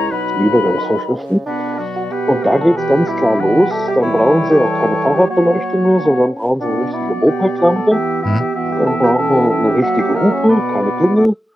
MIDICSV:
0, 0, Header, 1, 6, 480
1, 0, Start_track
1, 0, Key_signature, 2, "minor"
1, 0, Tempo, 665188
1, 82, Time_signature, 2, 2, 24, 8
1, 1520, Tempo, 642398
1, 7280, Tempo, 669643
1, 8310, End_track
2, 0, Start_track
2, 0, Title_t, "Flute"
2, 0, Program_c, 0, 73
2, 0, Note_on_c, 0, 82, 68
2, 78, Note_off_c, 0, 82, 0
2, 89, Note_on_c, 0, 83, 65
2, 800, Note_off_c, 0, 83, 0
2, 1056, Note_on_c, 0, 78, 37
2, 1287, Note_on_c, 0, 74, 32
2, 1298, Note_off_c, 0, 78, 0
2, 1526, Note_on_c, 0, 78, 37
2, 1537, Note_off_c, 0, 74, 0
2, 1766, Note_on_c, 0, 74, 38
2, 1777, Note_off_c, 0, 78, 0
2, 1996, Note_off_c, 0, 74, 0
2, 2001, Note_on_c, 0, 79, 43
2, 2239, Note_on_c, 0, 76, 41
2, 2250, Note_off_c, 0, 79, 0
2, 2479, Note_on_c, 0, 79, 45
2, 2490, Note_off_c, 0, 76, 0
2, 2716, Note_on_c, 0, 76, 45
2, 2727, Note_off_c, 0, 79, 0
2, 2939, Note_off_c, 0, 76, 0
2, 2943, Note_on_c, 0, 79, 53
2, 3873, Note_off_c, 0, 79, 0
2, 3904, Note_on_c, 0, 78, 38
2, 4624, Note_off_c, 0, 78, 0
2, 4875, Note_on_c, 0, 78, 40
2, 5119, Note_off_c, 0, 78, 0
2, 5129, Note_on_c, 0, 78, 34
2, 5368, Note_off_c, 0, 78, 0
2, 5372, Note_on_c, 0, 78, 39
2, 5609, Note_off_c, 0, 78, 0
2, 5618, Note_on_c, 0, 78, 38
2, 5850, Note_off_c, 0, 78, 0
2, 5854, Note_on_c, 0, 79, 41
2, 6090, Note_off_c, 0, 79, 0
2, 6094, Note_on_c, 0, 79, 35
2, 6327, Note_off_c, 0, 79, 0
2, 6331, Note_on_c, 0, 79, 46
2, 6563, Note_off_c, 0, 79, 0
2, 6566, Note_on_c, 0, 79, 44
2, 6798, Note_off_c, 0, 79, 0
2, 6802, Note_on_c, 0, 79, 55
2, 7036, Note_off_c, 0, 79, 0
2, 7046, Note_on_c, 0, 79, 46
2, 7276, Note_off_c, 0, 79, 0
2, 7281, Note_on_c, 0, 78, 51
2, 7513, Note_off_c, 0, 78, 0
2, 7524, Note_on_c, 0, 78, 43
2, 7757, Note_off_c, 0, 78, 0
2, 7762, Note_on_c, 0, 78, 43
2, 7997, Note_off_c, 0, 78, 0
2, 8010, Note_on_c, 0, 78, 35
2, 8242, Note_off_c, 0, 78, 0
2, 8246, Note_on_c, 0, 78, 44
2, 8310, Note_off_c, 0, 78, 0
2, 8310, End_track
3, 0, Start_track
3, 0, Title_t, "Oboe"
3, 0, Program_c, 1, 68
3, 0, Note_on_c, 1, 73, 57
3, 84, Note_on_c, 1, 71, 45
3, 95, Note_off_c, 1, 73, 0
3, 815, Note_off_c, 1, 71, 0
3, 1059, Note_on_c, 1, 71, 33
3, 1289, Note_on_c, 1, 66, 31
3, 1300, Note_off_c, 1, 71, 0
3, 1533, Note_on_c, 1, 71, 34
3, 1545, Note_off_c, 1, 66, 0
3, 1765, Note_on_c, 1, 66, 35
3, 1776, Note_off_c, 1, 71, 0
3, 2004, Note_off_c, 1, 66, 0
3, 2014, Note_on_c, 1, 71, 44
3, 2244, Note_on_c, 1, 67, 40
3, 2255, Note_off_c, 1, 71, 0
3, 2484, Note_on_c, 1, 71, 42
3, 2496, Note_off_c, 1, 67, 0
3, 2717, Note_on_c, 1, 67, 41
3, 2728, Note_off_c, 1, 71, 0
3, 2946, Note_off_c, 1, 67, 0
3, 2951, Note_on_c, 1, 73, 51
3, 3877, Note_off_c, 1, 73, 0
3, 3909, Note_on_c, 1, 73, 37
3, 4627, Note_off_c, 1, 73, 0
3, 4884, Note_on_c, 1, 74, 36
3, 5117, Note_off_c, 1, 74, 0
3, 5121, Note_on_c, 1, 74, 33
3, 5364, Note_off_c, 1, 74, 0
3, 5377, Note_on_c, 1, 74, 35
3, 5605, Note_off_c, 1, 74, 0
3, 5609, Note_on_c, 1, 74, 34
3, 5848, Note_off_c, 1, 74, 0
3, 5856, Note_on_c, 1, 76, 41
3, 6087, Note_off_c, 1, 76, 0
3, 6091, Note_on_c, 1, 76, 38
3, 6326, Note_off_c, 1, 76, 0
3, 6334, Note_on_c, 1, 76, 40
3, 6565, Note_off_c, 1, 76, 0
3, 6568, Note_on_c, 1, 76, 44
3, 6799, Note_off_c, 1, 76, 0
3, 6807, Note_on_c, 1, 76, 47
3, 7038, Note_off_c, 1, 76, 0
3, 7044, Note_on_c, 1, 76, 46
3, 7280, Note_off_c, 1, 76, 0
3, 7285, Note_on_c, 1, 76, 48
3, 7516, Note_off_c, 1, 76, 0
3, 7524, Note_on_c, 1, 76, 42
3, 7757, Note_off_c, 1, 76, 0
3, 7770, Note_on_c, 1, 74, 42
3, 8001, Note_off_c, 1, 74, 0
3, 8008, Note_on_c, 1, 74, 34
3, 8241, Note_off_c, 1, 74, 0
3, 8244, Note_on_c, 1, 74, 33
3, 8310, Note_off_c, 1, 74, 0
3, 8310, End_track
4, 0, Start_track
4, 0, Title_t, "Bassoon"
4, 0, Program_c, 2, 70
4, 0, Note_on_c, 2, 37, 58
4, 77, Note_off_c, 2, 37, 0
4, 84, Note_on_c, 2, 47, 56
4, 324, Note_off_c, 2, 47, 0
4, 332, Note_on_c, 2, 49, 46
4, 568, Note_off_c, 2, 49, 0
4, 577, Note_on_c, 2, 51, 39
4, 818, Note_on_c, 2, 49, 39
4, 829, Note_off_c, 2, 51, 0
4, 1048, Note_off_c, 2, 49, 0
4, 1053, Note_on_c, 2, 62, 54
4, 1315, Note_off_c, 2, 62, 0
4, 1413, Note_on_c, 2, 66, 50
4, 1464, Note_off_c, 2, 66, 0
4, 1527, Note_on_c, 2, 67, 55
4, 1880, Note_off_c, 2, 67, 0
4, 1896, Note_on_c, 2, 69, 61
4, 2013, Note_on_c, 2, 67, 67
4, 2024, Note_off_c, 2, 69, 0
4, 2243, Note_off_c, 2, 67, 0
4, 2248, Note_on_c, 2, 64, 64
4, 2489, Note_on_c, 2, 66, 69
4, 2500, Note_off_c, 2, 64, 0
4, 2720, Note_on_c, 2, 69, 76
4, 2731, Note_off_c, 2, 66, 0
4, 2834, Note_off_c, 2, 69, 0
4, 2846, Note_on_c, 2, 67, 69
4, 2895, Note_off_c, 2, 67, 0
4, 2953, Note_on_c, 2, 64, 73
4, 3299, Note_off_c, 2, 64, 0
4, 3312, Note_on_c, 2, 67, 58
4, 3364, Note_off_c, 2, 67, 0
4, 3426, Note_on_c, 2, 69, 66
4, 3789, Note_on_c, 2, 67, 58
4, 3800, Note_off_c, 2, 69, 0
4, 3903, Note_off_c, 2, 67, 0
4, 3907, Note_on_c, 2, 66, 53
4, 4624, Note_off_c, 2, 66, 0
4, 4882, Note_on_c, 2, 62, 53
4, 5127, Note_on_c, 2, 64, 51
4, 5138, Note_off_c, 2, 62, 0
4, 5256, Note_on_c, 2, 66, 47
4, 5267, Note_off_c, 2, 64, 0
4, 5371, Note_off_c, 2, 66, 0
4, 5375, Note_on_c, 2, 67, 53
4, 5729, Note_off_c, 2, 67, 0
4, 5740, Note_on_c, 2, 69, 52
4, 5851, Note_off_c, 2, 69, 0
4, 5856, Note_on_c, 2, 67, 57
4, 6098, Note_on_c, 2, 64, 56
4, 6109, Note_off_c, 2, 67, 0
4, 6216, Note_off_c, 2, 64, 0
4, 6224, Note_on_c, 2, 67, 56
4, 6338, Note_on_c, 2, 66, 61
4, 6349, Note_off_c, 2, 67, 0
4, 6454, Note_off_c, 2, 66, 0
4, 6462, Note_on_c, 2, 67, 57
4, 6566, Note_off_c, 2, 67, 0
4, 6571, Note_on_c, 2, 69, 68
4, 6623, Note_off_c, 2, 69, 0
4, 6698, Note_on_c, 2, 67, 64
4, 6748, Note_off_c, 2, 67, 0
4, 6810, Note_on_c, 2, 69, 81
4, 7170, Note_on_c, 2, 67, 63
4, 7181, Note_off_c, 2, 69, 0
4, 7278, Note_off_c, 2, 67, 0
4, 7282, Note_on_c, 2, 66, 74
4, 7398, Note_off_c, 2, 66, 0
4, 7404, Note_on_c, 2, 67, 68
4, 7522, Note_on_c, 2, 70, 66
4, 7532, Note_off_c, 2, 67, 0
4, 7648, Note_on_c, 2, 61, 66
4, 7659, Note_off_c, 2, 70, 0
4, 7757, Note_off_c, 2, 61, 0
4, 7761, Note_on_c, 2, 71, 58
4, 8233, Note_off_c, 2, 71, 0
4, 8310, End_track
5, 0, Start_track
5, 0, Title_t, "Clarinet"
5, 0, Program_c, 3, 71
5, 0, Note_on_c, 3, 64, 55
5, 86, Note_on_c, 3, 63, 46
5, 97, Note_off_c, 3, 64, 0
5, 815, Note_off_c, 3, 63, 0
5, 1052, Note_on_c, 3, 59, 34
5, 1288, Note_on_c, 3, 54, 34
5, 1299, Note_off_c, 3, 59, 0
5, 1520, Note_on_c, 3, 59, 34
5, 1531, Note_off_c, 3, 54, 0
5, 1765, Note_on_c, 3, 54, 34
5, 1776, Note_off_c, 3, 59, 0
5, 2004, Note_off_c, 3, 54, 0
5, 2007, Note_on_c, 3, 52, 41
5, 2241, Note_on_c, 3, 55, 41
5, 2252, Note_off_c, 3, 52, 0
5, 2479, Note_on_c, 3, 52, 46
5, 2490, Note_off_c, 3, 55, 0
5, 2708, Note_on_c, 3, 55, 41
5, 2719, Note_off_c, 3, 52, 0
5, 2940, Note_off_c, 3, 55, 0
5, 2944, Note_on_c, 3, 55, 47
5, 3391, Note_off_c, 3, 55, 0
5, 3417, Note_on_c, 3, 55, 45
5, 3902, Note_on_c, 3, 58, 38
5, 3913, Note_off_c, 3, 55, 0
5, 4638, Note_off_c, 3, 58, 0
5, 4877, Note_on_c, 3, 59, 39
5, 5120, Note_off_c, 3, 59, 0
5, 5125, Note_on_c, 3, 59, 35
5, 5366, Note_off_c, 3, 59, 0
5, 5371, Note_on_c, 3, 59, 37
5, 5609, Note_off_c, 3, 59, 0
5, 5614, Note_on_c, 3, 59, 38
5, 5846, Note_off_c, 3, 59, 0
5, 5851, Note_on_c, 3, 59, 42
5, 6088, Note_off_c, 3, 59, 0
5, 6092, Note_on_c, 3, 59, 38
5, 6327, Note_off_c, 3, 59, 0
5, 6331, Note_on_c, 3, 59, 42
5, 6563, Note_off_c, 3, 59, 0
5, 6568, Note_on_c, 3, 59, 46
5, 6797, Note_off_c, 3, 59, 0
5, 6801, Note_on_c, 3, 61, 50
5, 7032, Note_off_c, 3, 61, 0
5, 7037, Note_on_c, 3, 61, 51
5, 7276, Note_off_c, 3, 61, 0
5, 7282, Note_on_c, 3, 58, 49
5, 7510, Note_off_c, 3, 58, 0
5, 7514, Note_on_c, 3, 58, 44
5, 7752, Note_off_c, 3, 58, 0
5, 7756, Note_on_c, 3, 59, 41
5, 7994, Note_off_c, 3, 59, 0
5, 8001, Note_on_c, 3, 59, 38
5, 8237, Note_off_c, 3, 59, 0
5, 8244, Note_on_c, 3, 59, 33
5, 8310, Note_off_c, 3, 59, 0
5, 8310, End_track
6, 0, Start_track
6, 0, Title_t, "French horn"
6, 0, Program_c, 4, 60
6, 0, Note_on_c, 4, 56, 62
6, 75, Note_on_c, 4, 54, 46
6, 86, Note_off_c, 4, 56, 0
6, 810, Note_off_c, 4, 54, 0
6, 1052, Note_on_c, 4, 47, 48
6, 2919, Note_off_c, 4, 47, 0
6, 2952, Note_on_c, 4, 52, 59
6, 3877, Note_off_c, 4, 52, 0
6, 3906, Note_on_c, 4, 54, 42
6, 4336, Note_off_c, 4, 54, 0
6, 4398, Note_on_c, 4, 58, 37
6, 4642, Note_on_c, 4, 61, 40
6, 4653, Note_off_c, 4, 58, 0
6, 4877, Note_off_c, 4, 61, 0
6, 4882, Note_on_c, 4, 47, 51
6, 5248, Note_off_c, 4, 47, 0
6, 5375, Note_on_c, 4, 47, 40
6, 5800, Note_off_c, 4, 47, 0
6, 5855, Note_on_c, 4, 52, 54
6, 6277, Note_off_c, 4, 52, 0
6, 6335, Note_on_c, 4, 52, 49
6, 6749, Note_off_c, 4, 52, 0
6, 6803, Note_on_c, 4, 52, 59
6, 7225, Note_off_c, 4, 52, 0
6, 7287, Note_on_c, 4, 54, 58
6, 7704, Note_off_c, 4, 54, 0
6, 7754, Note_on_c, 4, 47, 53
6, 8182, Note_off_c, 4, 47, 0
6, 8241, Note_on_c, 4, 47, 41
6, 8310, Note_off_c, 4, 47, 0
6, 8310, End_track
0, 0, End_of_file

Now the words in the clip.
die Übergangsvorschriften. Und da geht es ganz klar los. Dann brauchen Sie auch keine Fahrradbeleuchtung mehr, sondern brauchen Sie eine richtige Mopedlampe. Mhm. Dann brauchen wir eine richtige Hupe, keine Klingel